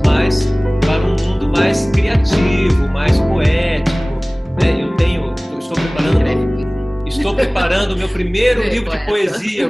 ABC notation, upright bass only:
X:1
M:4/4
L:1/16
Q:"Swing 16ths" 1/4=79
K:Gmix
V:1 name="Upright bass" clef=bass
G,,,6- G,,, ^F,,, G,,,4 F,,,4 | F,,,6- F,,, F,,, z2 G,,,2 z2 ^F,,,2 | G,,,16 |]